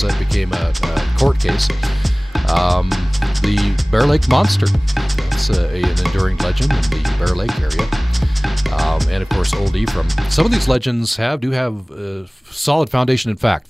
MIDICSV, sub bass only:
0, 0, Header, 1, 2, 480
1, 0, Start_track
1, 0, Key_signature, -2, "minor"
1, 0, Tempo, 434783
1, 1400, Time_signature, 4, 2, 24, 8
1, 11878, End_track
2, 0, Start_track
2, 0, Title_t, "Sub bass"
2, 0, Program_c, 0, 38
2, 0, Note_on_c, 0, 31, 94
2, 424, Note_off_c, 0, 31, 0
2, 676, Note_on_c, 0, 26, 92
2, 1146, Note_off_c, 0, 26, 0
2, 1156, Note_on_c, 0, 34, 77
2, 1383, Note_off_c, 0, 34, 0
2, 1395, Note_on_c, 0, 31, 96
2, 2345, Note_off_c, 0, 31, 0
2, 2595, Note_on_c, 0, 31, 86
2, 3065, Note_off_c, 0, 31, 0
2, 3080, Note_on_c, 0, 26, 78
2, 3305, Note_off_c, 0, 26, 0
2, 3321, Note_on_c, 0, 31, 97
2, 4516, Note_on_c, 0, 38, 93
2, 4533, Note_off_c, 0, 31, 0
2, 4758, Note_on_c, 0, 43, 84
2, 4774, Note_off_c, 0, 38, 0
2, 5227, Note_off_c, 0, 43, 0
2, 5238, Note_on_c, 0, 31, 89
2, 6187, Note_off_c, 0, 31, 0
2, 6439, Note_on_c, 0, 31, 89
2, 6907, Note_off_c, 0, 31, 0
2, 6921, Note_on_c, 0, 26, 82
2, 7145, Note_off_c, 0, 26, 0
2, 7158, Note_on_c, 0, 31, 96
2, 8107, Note_off_c, 0, 31, 0
2, 8359, Note_on_c, 0, 26, 96
2, 8827, Note_off_c, 0, 26, 0
2, 8835, Note_on_c, 0, 34, 78
2, 9062, Note_off_c, 0, 34, 0
2, 9078, Note_on_c, 0, 31, 97
2, 10027, Note_off_c, 0, 31, 0
2, 10276, Note_on_c, 0, 31, 85
2, 10746, Note_off_c, 0, 31, 0
2, 10760, Note_on_c, 0, 26, 87
2, 10984, Note_off_c, 0, 26, 0
2, 10998, Note_on_c, 0, 31, 95
2, 11878, Note_off_c, 0, 31, 0
2, 11878, End_track
0, 0, End_of_file